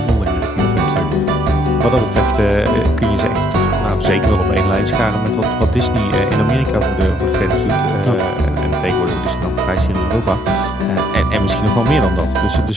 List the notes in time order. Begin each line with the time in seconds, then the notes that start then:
Already playing: A4 D5 F#5
0.08 A1, pandeiro, shaker, surdo
0.26 A3 D4 F#4 A4 D5 F#5, pandeiro, tamborim, shaker
0.42 D4 A4 D5 F#5, pandeiro, tamborim, shaker, surdo
0.58 A1 G3 B3 F#4 A4 D5 F#5, pandeiro, shaker
0.77 D2 D3 F#4 G4 B4 D5, pandeiro, shaker, surdo
0.96 G4 B4 D5, pandeiro, tamborim, shaker
1.11 G3 B3 F#4, muted cavaquinho stroke, pandeiro, surdo
1.27 D2 G4 B4 D5, pandeiro, tamborim, shaker, surdo
1.46 D3 F#4 G4 B4 D5, pandeiro, tamborim, shaker, surdo
1.65 G3 B3 F#4, pandeiro, shaker
1.81 F#4 G4 B4 D5, pandeiro, tamborim
1.96 G2 G4 B4 D5, pandeiro, tamborim, shaker, surdo
2.15 C2 C3 B3 E4 G4 B4 C5 E5, pandeiro, tamborim, shaker, surdo
2.34 B4 C5 E5, pandeiro, shaker
2.50 muted cavaquinho stroke, pandeiro
2.65 C2 B3 E4 G4 B4 C5 E5, pandeiro, tamborim, shaker, surdo
2.85 G2, pandeiro, shaker, surdo
3.03 B3 E4 G4 B4 C5 E5, pandeiro, tamborim, shaker
3.19 G4 B4 C5 E5, pandeiro, tamborim, surdo
3.35 G1 B4 C5 E5, pandeiro, shaker
3.54 F#1 F#3 A#3 C#4 F#4 A#4 C#5 F#5, pandeiro, shaker, surdo
3.72 A#4 C#5 F#5, pandeiro, tamborim, shaker
3.89 muted cavaquinho stroke, pandeiro, shaker
4.04 C#2 A#3 C#4 F#4 A#4 C#5 F#5, pandeiro, tamborim, shaker, surdo
4.23 F#2 C#3 F#4 A#4 C#5 F#5, pandeiro, tamborim, shaker, surdo
4.41 A#3 C#4 F#4, pandeiro, shaker
4.57 F#4 A#4 C#5 F#5, pandeiro, tamborim, shaker
4.73 G#1 B3 D#4 F#4 A#4 C#5 F#5, pandeiro, tamborim, shaker, surdo
4.93 B1 B2 F#4 B4 D#5 F#5, pandeiro, tamborim, shaker, surdo
5.10 B4 D#5 F#5, pandeiro, shaker
5.26 B3 D#4 F#4, muted cavaquinho stroke, pandeiro
5.42 B1 B4 D#5 F#5, pandeiro, tamborim, shaker, surdo
5.61 F#2, pandeiro, shaker, surdo
5.79 B3 D#4 F#4 B4 D#5 F#5, pandeiro, tamborim, shaker
5.96 F#4 B4 D#5 F#5, pandeiro, tamborim, shaker, surdo
6.12 C2 C4 F#4 B4 D#5 F#5, pandeiro, shaker
6.31 D2 D3 D4 A4 C5 F#5, pandeiro, shaker, surdo
6.49 A4 C5 F#5, pandeiro, tamborim, shaker
6.65 C2 C4 F#4 B4, muted cavaquinho stroke, pandeiro, shaker
6.81 A4 C5 F#5, pandeiro, tamborim, shaker, surdo
7.00 B1 A2 D4 A4 C5 F#5, pandeiro, tamborim, shaker, surdo
7.19 C4 F#4 B4, pandeiro, shaker
7.34 A1 D4 A4 C5 F#5, pandeiro, tamborim, shaker
7.50 B3 F#4 A4 C5 F#5, pandeiro, tamborim, shaker, surdo
7.69 G1 G3 D4 G4 B4 F#5, pandeiro, tamborim, shaker, surdo
7.87 G4 B4 F#5, pandeiro, shaker
8.03 B3 F#4 A4, muted cavaquinho stroke, pandeiro, shaker
8.18 G4 B4 F#5, pandeiro, tamborim, shaker, surdo
8.38 D2 D3, pandeiro, shaker, surdo
8.56 B3 F#4 G4 A4 B4 F#5, pandeiro, tamborim, shaker
8.73 D4 G4 B4 F#5, pandeiro, tamborim, shaker, surdo
8.88 A#1 A3 D#4 F#4 G4 B4 F#5, pandeiro, shaker
9.07 B1 B2 D#4 A4 B4 D#5, pandeiro, shaker, surdo
9.25 A4 B4 D#5, pandeiro, tamborim, shaker
9.42 A3 D#4 F#4, muted cavaquinho stroke, pandeiro, surdo
9.57 A4 B4 D#5, pandeiro, tamborim, shaker, surdo
9.77 B1 F#3, pandeiro, tamborim, shaker, surdo
9.94 B1 A3 D#4 F#4 A4 B4 D#5, pandeiro, shaker
10.11 D#4 A4 B4 D#5, pandeiro, tamborim, shaker
10.26 A4 B4 D#5, pandeiro, tamborim, shaker, surdo
10.46 B1 B2 G3 D4 E4 G4 B4 D5, pandeiro, tamborim, shaker, surdo
10.64 G4 B4 D5, pandeiro, shaker
10.79 G3 D4 E4, muted cavaquinho stroke, pandeiro, shaker
10.97 G4 B4 D5, pandeiro, tamborim, shaker, surdo
11.16 B1 B2, pandeiro, shaker, surdo
11.34 G3 D4 E4 G4 B4 D5, pandeiro, tamborim, shaker
11.50 E4 G4 B4 D5, pandeiro, tamborim, shaker, surdo
11.66 B2 G3 B3 E4 G4 B4 D5, pandeiro, shaker
11.85 C2 C3 E4 B4 C5 G5, pandeiro, shaker, surdo
12.03 B4 C5 G5, pandeiro, tamborim, shaker
12.19 G3 B3 E4, muted cavaquinho stroke, pandeiro
12.35 B4 C5 G5, pandeiro, tamborim, shaker, surdo
12.54 C2 G2, pandeiro, tamborim, shaker, surdo